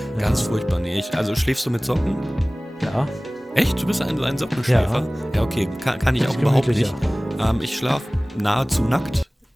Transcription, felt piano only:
Already playing: F#3 B3 C#4 E4 G#4
0.26 F#3 A3 C4 D#4
0.30 F#4
0.37 G#4
1.95 E3 B3 C#4 D#4
1.99 G#4
3.07 G#4 C#5
3.24 F#4 B4
3.50 D#4 G#4
3.65 F#3 B3 C#4 D#4
3.69 A4
4.76 A4 D#5
4.94 F#4 B4
5.20 D#4 A4
5.33 F#3 B3 C#4 E4
5.38 G#4
6.18 F#3 B3 C#4 E4
6.23 F#4
7.01 F#3 A3 C4 D#4
7.06 G4
7.13 G#4
8.71 E3 B3 C#4 D#4
8.76 G#4

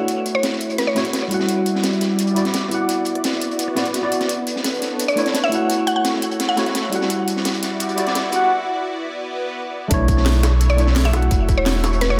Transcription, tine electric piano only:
Already playing: A3 E4 F#4 F#5
0.94 A3 E4 F#4 C#5
1.28 G3 E4
1.32 F#4 F#5
2.35 G3 E4 F#4 D5
2.68 B3 E4
2.72 F#4 F#5
3.75 B3 E4 F#4 D5
4.02 B3 E4 F#4 D5
5.15 A3 D4 E4 C#5
5.49 A3 E4
5.53 F#4 F#5
6.56 A3 E4 F#4 C#5
6.89 G3 E4
6.94 F#4 F#5
7.96 G3 E4 F#4 D5
8.30 B3 E4
8.34 F#4 F#5
9.88 A3 D4
9.92 E4 C#5
10.77 A3 D4 E4 C#5
11.10 A3 E4
11.15 F#4 F#5

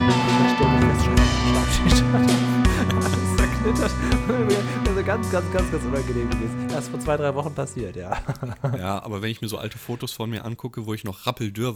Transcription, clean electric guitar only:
Already playing: B2 B3
0.08 F#3
0.44 B3
0.82 F#3
1.18 B2
1.92 B3
2.65 F#3
3.39 B2
4.12 B3
4.85 F#3
5.59 B2
6.31 B3
7.06 F#3
7.79 B2
8.52 B3
9.25 F#3

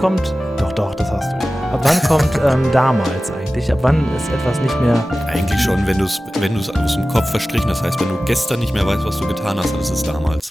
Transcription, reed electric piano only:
Already playing: A3 D4 E4 C5
0.00 A4
0.18 C5
0.40 D5
0.58 E5
0.99 F5
1.21 G5
1.39 G#3 A#3 F4 G#5
1.63 F#5
1.82 F5
2.04 D#5
2.22 G3 A3 E4 D5
2.45 C5
2.64 C5
2.87 E5
3.87 E3 F3 C4
4.68 D5 D6
5.10 F5 F6
5.51 G5 G6
6.75 E3 A3 D4 F5 F6
7.16 E5 E6
7.58 D5 D6
7.92 D6
7.99 C5 C6
8.81 F3 C4 E4 D5 D6
9.22 C5 C6
9.63 E3 A#3 D4 C5 C6

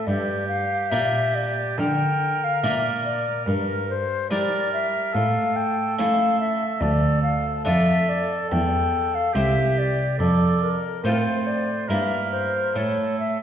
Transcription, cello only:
0.07 G2
0.92 A#2
1.78 D3
2.64 A#2
3.47 G2
4.31 G3
5.15 A2
6.00 A3
6.82 D2
7.66 F2
8.52 E2
9.35 C2
10.20 F2
11.04 A2
11.89 G2
12.76 A2

